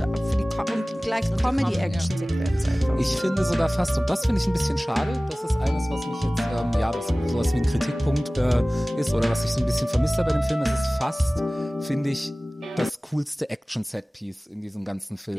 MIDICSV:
0, 0, Header, 1, 8, 480
1, 0, Start_track
1, 0, Tempo, 712589
1, 1898, Time_signature, 4, 2, 24, 8
1, 8685, End_track
2, 0, Start_track
2, 0, Title_t, "Glockenspiel"
2, 0, Program_c, 0, 9
2, 2144, Note_on_c, 0, 89, 54
2, 3119, Note_off_c, 0, 89, 0
2, 3813, Note_on_c, 0, 79, 67
2, 3985, Note_on_c, 0, 83, 53
2, 4130, Note_on_c, 0, 85, 49
2, 4793, Note_off_c, 0, 79, 0
2, 4937, Note_off_c, 0, 83, 0
2, 5071, Note_off_c, 0, 85, 0
2, 6935, Note_on_c, 0, 88, 51
2, 7867, Note_off_c, 0, 88, 0
2, 8685, End_track
3, 0, Start_track
3, 0, Title_t, "Flugelhorn"
3, 0, Program_c, 1, 56
3, 0, Note_on_c, 1, 73, 84
3, 1392, Note_off_c, 1, 73, 0
3, 1899, Note_on_c, 1, 72, 92
3, 2242, Note_off_c, 1, 72, 0
3, 2266, Note_on_c, 1, 74, 92
3, 2593, Note_off_c, 1, 74, 0
3, 2609, Note_on_c, 1, 74, 86
3, 2849, Note_on_c, 1, 70, 82
3, 2859, Note_off_c, 1, 74, 0
3, 3332, Note_on_c, 1, 67, 78
3, 3342, Note_off_c, 1, 70, 0
3, 3575, Note_off_c, 1, 67, 0
3, 3578, Note_on_c, 1, 69, 78
3, 4031, Note_off_c, 1, 69, 0
3, 5748, Note_on_c, 1, 72, 84
3, 6123, Note_on_c, 1, 74, 88
3, 6133, Note_off_c, 1, 72, 0
3, 6465, Note_off_c, 1, 74, 0
3, 6469, Note_on_c, 1, 74, 91
3, 6713, Note_on_c, 1, 76, 108
3, 6723, Note_off_c, 1, 74, 0
3, 7426, Note_on_c, 1, 74, 91
3, 7436, Note_off_c, 1, 76, 0
3, 8140, Note_off_c, 1, 74, 0
3, 8685, End_track
4, 0, Start_track
4, 0, Title_t, "Clean electric guitar"
4, 0, Program_c, 2, 27
4, 1415, Note_on_c, 2, 73, 53
4, 1420, Note_on_c, 2, 64, 48
4, 1539, Note_off_c, 2, 73, 0
4, 1542, Note_off_c, 2, 64, 0
4, 1545, Note_on_c, 2, 69, 62
4, 1549, Note_on_c, 2, 61, 54
4, 1650, Note_off_c, 2, 69, 0
4, 1653, Note_off_c, 2, 61, 0
4, 1653, Note_on_c, 2, 67, 65
4, 1778, Note_off_c, 2, 67, 0
4, 1783, Note_on_c, 2, 69, 53
4, 1788, Note_on_c, 2, 61, 50
4, 2013, Note_off_c, 2, 69, 0
4, 2016, Note_off_c, 2, 61, 0
4, 4668, Note_on_c, 2, 74, 62
4, 4672, Note_on_c, 2, 65, 52
4, 4773, Note_off_c, 2, 74, 0
4, 4775, Note_off_c, 2, 65, 0
4, 4777, Note_on_c, 2, 73, 66
4, 4781, Note_on_c, 2, 64, 57
4, 4900, Note_off_c, 2, 73, 0
4, 4903, Note_off_c, 2, 64, 0
4, 4907, Note_on_c, 2, 71, 63
4, 4912, Note_on_c, 2, 62, 51
4, 5012, Note_off_c, 2, 71, 0
4, 5014, Note_off_c, 2, 62, 0
4, 5019, Note_on_c, 2, 66, 68
4, 5141, Note_off_c, 2, 66, 0
4, 5151, Note_on_c, 2, 68, 62
4, 5155, Note_on_c, 2, 59, 54
4, 5712, Note_off_c, 2, 68, 0
4, 5714, Note_off_c, 2, 59, 0
4, 8503, Note_on_c, 2, 74, 69
4, 8507, Note_on_c, 2, 66, 60
4, 8608, Note_off_c, 2, 74, 0
4, 8610, Note_off_c, 2, 66, 0
4, 8616, Note_on_c, 2, 73, 70
4, 8620, Note_on_c, 2, 64, 62
4, 8685, Note_off_c, 2, 64, 0
4, 8685, Note_off_c, 2, 73, 0
4, 8685, End_track
5, 0, Start_track
5, 0, Title_t, "Reed electric piano"
5, 0, Program_c, 3, 4
5, 0, Note_on_c, 3, 52, 57
5, 0, Note_on_c, 3, 57, 49
5, 0, Note_on_c, 3, 67, 62
5, 17, Note_on_c, 3, 61, 53
5, 95, Control_c, 3, 64, 127
5, 1864, Note_off_c, 3, 52, 0
5, 1868, Note_off_c, 3, 57, 0
5, 1873, Note_off_c, 3, 67, 0
5, 1886, Note_on_c, 3, 49, 45
5, 1892, Note_off_c, 3, 61, 0
5, 1892, Note_on_c, 3, 58, 50
5, 1897, Note_on_c, 3, 60, 51
5, 1901, Note_on_c, 3, 67, 57
5, 1906, Control_c, 3, 64, 0
5, 1929, Note_on_c, 3, 50, 50
5, 1939, Note_off_c, 3, 49, 0
5, 2019, Control_c, 3, 64, 127
5, 3788, Note_off_c, 3, 58, 0
5, 3791, Note_off_c, 3, 60, 0
5, 3793, Note_off_c, 3, 67, 0
5, 3807, Note_off_c, 3, 50, 0
5, 3809, Note_on_c, 3, 53, 55
5, 3814, Note_on_c, 3, 59, 52
5, 3817, Note_on_c, 3, 62, 50
5, 3824, Note_on_c, 3, 69, 66
5, 3828, Control_c, 3, 64, 0
5, 3964, Control_c, 3, 64, 127
5, 4291, Note_off_c, 3, 69, 0
5, 4301, Note_on_c, 3, 77, 56
5, 4304, Note_on_c, 3, 74, 48
5, 4527, Note_off_c, 3, 77, 0
5, 4529, Note_off_c, 3, 74, 0
5, 4542, Note_on_c, 3, 74, 65
5, 4548, Note_on_c, 3, 71, 52
5, 4663, Note_off_c, 3, 74, 0
5, 4665, Note_off_c, 3, 71, 0
5, 4673, Note_on_c, 3, 71, 55
5, 4676, Note_on_c, 3, 67, 49
5, 4754, Note_off_c, 3, 53, 0
5, 4756, Note_off_c, 3, 59, 0
5, 4758, Note_off_c, 3, 62, 0
5, 4772, Note_on_c, 3, 52, 66
5, 4777, Note_on_c, 3, 59, 61
5, 4783, Note_on_c, 3, 62, 63
5, 4787, Control_c, 3, 64, 0
5, 4789, Note_on_c, 3, 66, 53
5, 4831, Note_off_c, 3, 66, 0
5, 4832, Note_on_c, 3, 68, 77
5, 4890, Control_c, 3, 64, 127
5, 4898, Note_off_c, 3, 71, 0
5, 4900, Note_off_c, 3, 67, 0
5, 5259, Note_on_c, 3, 74, 69
5, 5711, Note_off_c, 3, 74, 0
5, 5715, Note_off_c, 3, 52, 0
5, 5718, Note_off_c, 3, 59, 0
5, 5721, Note_off_c, 3, 62, 0
5, 5731, Note_on_c, 3, 52, 60
5, 5736, Note_on_c, 3, 57, 53
5, 5743, Note_on_c, 3, 60, 55
5, 5744, Control_c, 3, 64, 0
5, 5746, Note_off_c, 3, 68, 0
5, 5748, Note_on_c, 3, 67, 64
5, 5856, Control_c, 3, 64, 127
5, 7625, Note_off_c, 3, 52, 0
5, 7628, Note_off_c, 3, 57, 0
5, 7631, Note_off_c, 3, 60, 0
5, 7634, Note_off_c, 3, 67, 0
5, 7650, Note_on_c, 3, 52, 59
5, 7655, Note_on_c, 3, 58, 55
5, 7661, Note_on_c, 3, 62, 55
5, 7663, Control_c, 3, 64, 0
5, 7668, Note_on_c, 3, 67, 66
5, 7798, Control_c, 3, 64, 127
5, 8592, Note_off_c, 3, 52, 0
5, 8595, Note_off_c, 3, 58, 0
5, 8598, Note_off_c, 3, 62, 0
5, 8601, Note_off_c, 3, 67, 0
5, 8606, Note_on_c, 3, 52, 63
5, 8612, Note_on_c, 3, 57, 61
5, 8617, Note_on_c, 3, 60, 52
5, 8621, Note_on_c, 3, 67, 73
5, 8622, Control_c, 3, 64, 0
5, 8660, Note_on_c, 3, 61, 62
5, 8663, Note_off_c, 3, 60, 0
5, 8685, Note_off_c, 3, 52, 0
5, 8685, Note_off_c, 3, 57, 0
5, 8685, Note_off_c, 3, 61, 0
5, 8685, Note_off_c, 3, 67, 0
5, 8685, End_track
6, 0, Start_track
6, 0, Title_t, "Fingered electric bass"
6, 0, Program_c, 4, 33
6, 0, Note_on_c, 4, 33, 83
6, 388, Note_off_c, 4, 33, 0
6, 822, Note_on_c, 4, 33, 73
6, 919, Note_off_c, 4, 33, 0
6, 1061, Note_on_c, 4, 45, 83
6, 1158, Note_off_c, 4, 45, 0
6, 1170, Note_on_c, 4, 43, 79
6, 1285, Note_off_c, 4, 43, 0
6, 1305, Note_on_c, 4, 41, 75
6, 1400, Note_off_c, 4, 41, 0
6, 1543, Note_on_c, 4, 40, 77
6, 1640, Note_off_c, 4, 40, 0
6, 1657, Note_on_c, 4, 32, 76
6, 1769, Note_off_c, 4, 32, 0
6, 1784, Note_on_c, 4, 33, 76
6, 1880, Note_off_c, 4, 33, 0
6, 1897, Note_on_c, 4, 34, 85
6, 2104, Note_off_c, 4, 34, 0
6, 2266, Note_on_c, 4, 33, 73
6, 2362, Note_off_c, 4, 33, 0
6, 2377, Note_on_c, 4, 34, 78
6, 2584, Note_off_c, 4, 34, 0
6, 2614, Note_on_c, 4, 36, 73
6, 2727, Note_off_c, 4, 36, 0
6, 2859, Note_on_c, 4, 34, 81
6, 3065, Note_off_c, 4, 34, 0
6, 3096, Note_on_c, 4, 38, 83
6, 3208, Note_off_c, 4, 38, 0
6, 3338, Note_on_c, 4, 38, 78
6, 3544, Note_off_c, 4, 38, 0
6, 3704, Note_on_c, 4, 34, 76
6, 3818, Note_off_c, 4, 34, 0
6, 3818, Note_on_c, 4, 35, 99
6, 4024, Note_off_c, 4, 35, 0
6, 4186, Note_on_c, 4, 33, 79
6, 4599, Note_off_c, 4, 33, 0
6, 4782, Note_on_c, 4, 40, 86
6, 4986, Note_off_c, 4, 40, 0
6, 5146, Note_on_c, 4, 38, 78
6, 5241, Note_off_c, 4, 38, 0
6, 5387, Note_on_c, 4, 37, 82
6, 5482, Note_off_c, 4, 37, 0
6, 5629, Note_on_c, 4, 32, 84
6, 5723, Note_off_c, 4, 32, 0
6, 5739, Note_on_c, 4, 33, 82
6, 5944, Note_off_c, 4, 33, 0
6, 6110, Note_on_c, 4, 31, 84
6, 6203, Note_off_c, 4, 31, 0
6, 6219, Note_on_c, 4, 33, 82
6, 6424, Note_off_c, 4, 33, 0
6, 6460, Note_on_c, 4, 34, 79
6, 6570, Note_off_c, 4, 34, 0
6, 6701, Note_on_c, 4, 33, 85
6, 6905, Note_off_c, 4, 33, 0
6, 6936, Note_on_c, 4, 36, 94
6, 7047, Note_off_c, 4, 36, 0
6, 7175, Note_on_c, 4, 36, 86
6, 7381, Note_off_c, 4, 36, 0
6, 7544, Note_on_c, 4, 27, 86
6, 7639, Note_off_c, 4, 27, 0
6, 8685, End_track
7, 0, Start_track
7, 0, Title_t, "Muted fingered electric bass strokes"
7, 692, Note_on_c, 9, 29, 38
7, 759, Note_off_c, 9, 29, 0
7, 5262, Note_on_c, 9, 29, 39
7, 5330, Note_off_c, 9, 29, 0
7, 8685, End_track
8, 0, Start_track
8, 0, Title_t, "Drums"
8, 110, Note_on_c, 9, 42, 40
8, 177, Note_off_c, 9, 42, 0
8, 214, Note_on_c, 9, 36, 80
8, 217, Note_on_c, 9, 42, 77
8, 281, Note_off_c, 9, 36, 0
8, 284, Note_off_c, 9, 42, 0
8, 346, Note_on_c, 9, 42, 47
8, 413, Note_off_c, 9, 42, 0
8, 451, Note_on_c, 9, 42, 74
8, 459, Note_on_c, 9, 38, 98
8, 518, Note_off_c, 9, 42, 0
8, 527, Note_off_c, 9, 38, 0
8, 589, Note_on_c, 9, 42, 39
8, 656, Note_off_c, 9, 42, 0
8, 691, Note_on_c, 9, 42, 68
8, 758, Note_off_c, 9, 42, 0
8, 824, Note_on_c, 9, 42, 44
8, 892, Note_off_c, 9, 42, 0
8, 933, Note_on_c, 9, 42, 74
8, 937, Note_on_c, 9, 36, 82
8, 941, Note_on_c, 9, 38, 47
8, 1000, Note_off_c, 9, 42, 0
8, 1004, Note_off_c, 9, 36, 0
8, 1009, Note_off_c, 9, 38, 0
8, 1066, Note_on_c, 9, 42, 49
8, 1133, Note_off_c, 9, 42, 0
8, 1174, Note_on_c, 9, 42, 60
8, 1175, Note_on_c, 9, 48, 63
8, 1242, Note_off_c, 9, 42, 0
8, 1242, Note_off_c, 9, 48, 0
8, 1304, Note_on_c, 9, 42, 51
8, 1304, Note_on_c, 9, 48, 53
8, 1371, Note_off_c, 9, 42, 0
8, 1371, Note_off_c, 9, 48, 0
8, 1415, Note_on_c, 9, 47, 70
8, 1418, Note_on_c, 9, 42, 68
8, 1482, Note_off_c, 9, 47, 0
8, 1485, Note_off_c, 9, 42, 0
8, 1543, Note_on_c, 9, 42, 45
8, 1610, Note_off_c, 9, 42, 0
8, 1655, Note_on_c, 9, 43, 78
8, 1656, Note_on_c, 9, 42, 57
8, 1723, Note_off_c, 9, 42, 0
8, 1723, Note_off_c, 9, 43, 0
8, 1785, Note_on_c, 9, 42, 43
8, 1787, Note_on_c, 9, 43, 73
8, 1853, Note_off_c, 9, 42, 0
8, 1855, Note_off_c, 9, 43, 0
8, 1895, Note_on_c, 9, 36, 91
8, 1896, Note_on_c, 9, 42, 88
8, 1963, Note_off_c, 9, 36, 0
8, 1963, Note_off_c, 9, 42, 0
8, 2137, Note_on_c, 9, 42, 75
8, 2204, Note_off_c, 9, 42, 0
8, 2268, Note_on_c, 9, 42, 51
8, 2336, Note_off_c, 9, 42, 0
8, 2374, Note_on_c, 9, 42, 74
8, 2382, Note_on_c, 9, 38, 98
8, 2442, Note_off_c, 9, 42, 0
8, 2450, Note_off_c, 9, 38, 0
8, 2511, Note_on_c, 9, 42, 29
8, 2579, Note_off_c, 9, 42, 0
8, 2614, Note_on_c, 9, 42, 71
8, 2681, Note_off_c, 9, 42, 0
8, 2747, Note_on_c, 9, 42, 49
8, 2815, Note_off_c, 9, 42, 0
8, 2853, Note_on_c, 9, 42, 80
8, 2858, Note_on_c, 9, 36, 77
8, 2921, Note_off_c, 9, 42, 0
8, 2925, Note_off_c, 9, 36, 0
8, 2989, Note_on_c, 9, 42, 36
8, 3057, Note_off_c, 9, 42, 0
8, 3099, Note_on_c, 9, 42, 60
8, 3166, Note_off_c, 9, 42, 0
8, 3230, Note_on_c, 9, 42, 48
8, 3297, Note_off_c, 9, 42, 0
8, 3341, Note_on_c, 9, 42, 71
8, 3343, Note_on_c, 9, 38, 106
8, 3409, Note_off_c, 9, 42, 0
8, 3410, Note_off_c, 9, 38, 0
8, 3466, Note_on_c, 9, 42, 30
8, 3533, Note_off_c, 9, 42, 0
8, 3579, Note_on_c, 9, 42, 63
8, 3646, Note_off_c, 9, 42, 0
8, 3704, Note_on_c, 9, 36, 74
8, 3704, Note_on_c, 9, 42, 44
8, 3771, Note_off_c, 9, 36, 0
8, 3772, Note_off_c, 9, 42, 0
8, 3816, Note_on_c, 9, 42, 79
8, 3817, Note_on_c, 9, 36, 87
8, 3884, Note_off_c, 9, 36, 0
8, 3884, Note_off_c, 9, 42, 0
8, 4056, Note_on_c, 9, 42, 74
8, 4124, Note_off_c, 9, 42, 0
8, 4187, Note_on_c, 9, 42, 49
8, 4254, Note_off_c, 9, 42, 0
8, 4291, Note_on_c, 9, 42, 80
8, 4300, Note_on_c, 9, 38, 105
8, 4359, Note_off_c, 9, 42, 0
8, 4367, Note_off_c, 9, 38, 0
8, 4431, Note_on_c, 9, 42, 32
8, 4498, Note_off_c, 9, 42, 0
8, 4533, Note_on_c, 9, 42, 68
8, 4540, Note_on_c, 9, 36, 81
8, 4601, Note_off_c, 9, 42, 0
8, 4608, Note_off_c, 9, 36, 0
8, 4668, Note_on_c, 9, 42, 48
8, 4735, Note_off_c, 9, 42, 0
8, 4773, Note_on_c, 9, 42, 77
8, 4780, Note_on_c, 9, 36, 75
8, 4841, Note_off_c, 9, 42, 0
8, 4847, Note_off_c, 9, 36, 0
8, 4908, Note_on_c, 9, 42, 34
8, 4976, Note_off_c, 9, 42, 0
8, 5014, Note_on_c, 9, 42, 60
8, 5018, Note_on_c, 9, 36, 82
8, 5082, Note_off_c, 9, 42, 0
8, 5085, Note_off_c, 9, 36, 0
8, 5145, Note_on_c, 9, 36, 81
8, 5147, Note_on_c, 9, 42, 55
8, 5212, Note_off_c, 9, 36, 0
8, 5214, Note_off_c, 9, 42, 0
8, 5261, Note_on_c, 9, 42, 71
8, 5262, Note_on_c, 9, 38, 107
8, 5328, Note_off_c, 9, 42, 0
8, 5330, Note_off_c, 9, 38, 0
8, 5386, Note_on_c, 9, 42, 32
8, 5454, Note_off_c, 9, 42, 0
8, 5498, Note_on_c, 9, 42, 64
8, 5566, Note_off_c, 9, 42, 0
8, 5626, Note_on_c, 9, 42, 46
8, 5693, Note_off_c, 9, 42, 0
8, 5735, Note_on_c, 9, 42, 88
8, 5738, Note_on_c, 9, 36, 92
8, 5802, Note_off_c, 9, 42, 0
8, 5805, Note_off_c, 9, 36, 0
8, 5976, Note_on_c, 9, 42, 75
8, 6043, Note_off_c, 9, 42, 0
8, 6107, Note_on_c, 9, 42, 51
8, 6174, Note_off_c, 9, 42, 0
8, 6213, Note_on_c, 9, 42, 79
8, 6221, Note_on_c, 9, 38, 108
8, 6281, Note_off_c, 9, 42, 0
8, 6289, Note_off_c, 9, 38, 0
8, 6350, Note_on_c, 9, 42, 32
8, 6418, Note_off_c, 9, 42, 0
8, 6452, Note_on_c, 9, 42, 73
8, 6519, Note_off_c, 9, 42, 0
8, 6586, Note_on_c, 9, 42, 51
8, 6653, Note_off_c, 9, 42, 0
8, 6691, Note_on_c, 9, 42, 84
8, 6698, Note_on_c, 9, 36, 83
8, 6759, Note_off_c, 9, 42, 0
8, 6766, Note_off_c, 9, 36, 0
8, 6826, Note_on_c, 9, 42, 36
8, 6893, Note_off_c, 9, 42, 0
8, 6936, Note_on_c, 9, 42, 67
8, 7003, Note_off_c, 9, 42, 0
8, 7066, Note_on_c, 9, 42, 52
8, 7134, Note_off_c, 9, 42, 0
8, 7177, Note_on_c, 9, 42, 73
8, 7178, Note_on_c, 9, 38, 105
8, 7245, Note_off_c, 9, 42, 0
8, 7246, Note_off_c, 9, 38, 0
8, 7305, Note_on_c, 9, 42, 31
8, 7372, Note_off_c, 9, 42, 0
8, 7416, Note_on_c, 9, 42, 65
8, 7483, Note_off_c, 9, 42, 0
8, 7543, Note_on_c, 9, 36, 77
8, 7543, Note_on_c, 9, 42, 45
8, 7610, Note_off_c, 9, 36, 0
8, 7610, Note_off_c, 9, 42, 0
8, 8618, Note_on_c, 9, 38, 55
8, 8685, Note_off_c, 9, 38, 0
8, 8685, End_track
0, 0, End_of_file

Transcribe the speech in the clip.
für die Co und gleich Comedy-Action-Sequenz einfach. Ich so. finde sogar fast, und das finde ich ein bisschen schade, das ist eines, was mich jetzt, ähm, ja, was sowas wie ein Kritikpunkt äh, ist oder was ich so ein bisschen vermisst habe bei dem Film, es ist fast, finde ich, das coolste Action-Set-Piece in diesem ganzen Film.